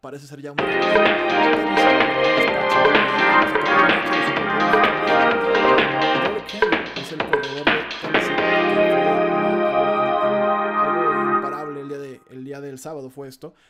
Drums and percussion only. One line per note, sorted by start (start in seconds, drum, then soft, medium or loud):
0.59 kick loud
0.59 closed hi-hat medium
0.59 maracas medium
0.72 closed hi-hat soft
0.72 maracas soft
0.82 open hi-hat loud
0.95 cross-stick medium
0.95 closed hi-hat soft
0.95 maracas medium
1.06 kick loud
1.06 snare loud
1.06 closed hi-hat medium
1.06 maracas medium
1.19 closed hi-hat soft
1.19 maracas soft
1.30 open hi-hat loud
1.30 high conga medium
1.43 closed hi-hat soft
1.43 maracas medium
1.53 kick loud
1.53 closed hi-hat medium
1.53 maracas medium
1.67 closed hi-hat soft
1.67 maracas soft
1.77 cross-stick medium
1.77 open hi-hat loud
1.90 closed hi-hat soft
1.90 maracas medium
2.00 kick loud
2.00 snare loud
2.00 closed hi-hat medium
2.00 maracas medium
2.14 closed hi-hat soft
2.14 maracas soft
2.24 open hi-hat loud
2.37 closed hi-hat soft
2.37 high conga medium
2.37 low conga medium
2.37 maracas medium
2.48 kick loud
2.48 closed hi-hat medium
2.48 maracas medium
2.61 closed hi-hat soft
2.61 maracas soft
2.71 open hi-hat loud
2.85 cross-stick medium
2.85 closed hi-hat soft
2.85 maracas medium
2.95 kick loud
2.95 snare loud
2.95 closed hi-hat medium
2.95 maracas medium
3.08 open hi-hat medium
3.08 maracas soft
3.18 open hi-hat loud
3.18 high conga medium
3.32 closed hi-hat soft
3.32 maracas medium
3.42 kick loud
3.42 closed hi-hat medium
3.42 maracas medium
3.55 cross-stick medium
3.55 closed hi-hat soft
3.55 maracas soft
3.66 open hi-hat loud
3.79 closed hi-hat soft
3.79 maracas medium
3.89 kick loud
3.89 snare loud
3.89 closed hi-hat medium
3.89 maracas medium
4.02 closed hi-hat soft
4.02 maracas soft
4.13 open hi-hat loud
4.26 closed hi-hat soft
4.26 high conga medium
4.26 low conga medium
4.26 maracas medium
4.36 kick loud
4.36 closed hi-hat medium
4.36 maracas medium
4.50 closed hi-hat soft
4.50 maracas soft
4.60 open hi-hat loud
4.73 cross-stick medium
4.73 closed hi-hat soft
4.73 maracas medium
4.84 kick loud
4.84 snare loud
4.84 closed hi-hat medium
4.84 maracas medium
4.97 closed hi-hat soft
4.97 maracas soft
5.07 open hi-hat loud
5.07 high conga loud
5.21 closed hi-hat soft
5.21 maracas medium
5.30 kick loud
5.30 closed hi-hat medium
5.30 maracas medium
5.44 closed hi-hat soft
5.44 maracas soft
5.55 cross-stick medium
5.55 open hi-hat loud
5.68 closed hi-hat soft
5.68 maracas medium
5.78 kick loud
5.78 snare loud
5.78 closed hi-hat medium
5.78 maracas medium
5.91 closed hi-hat soft
5.91 maracas soft
6.02 open hi-hat loud
6.14 closed hi-hat soft
6.14 high conga medium
6.14 low conga medium
6.14 maracas medium
6.25 kick loud
6.25 closed hi-hat medium
6.25 maracas medium
6.39 closed hi-hat soft
6.39 maracas soft
6.49 open hi-hat loud
6.62 cross-stick medium
6.62 closed hi-hat soft
6.62 maracas medium
6.72 kick loud
6.72 snare loud
6.72 closed hi-hat medium
6.72 maracas medium
6.86 open hi-hat medium
6.86 maracas soft
6.96 open hi-hat loud
6.96 high conga loud
7.09 closed hi-hat soft
7.09 maracas medium
7.20 kick loud
7.20 closed hi-hat medium
7.20 maracas medium
7.33 cross-stick medium
7.33 closed hi-hat soft
7.33 maracas soft
7.43 open hi-hat loud
7.57 closed hi-hat soft
7.57 maracas medium
7.67 kick loud
7.67 snare loud
7.67 closed hi-hat medium
7.67 maracas medium
7.80 closed hi-hat soft
7.80 maracas soft
7.91 open hi-hat loud
8.04 closed hi-hat soft
8.04 high conga medium
8.04 low conga medium
8.04 maracas medium
8.14 kick loud
8.14 snare medium
8.38 kick loud
8.38 crash medium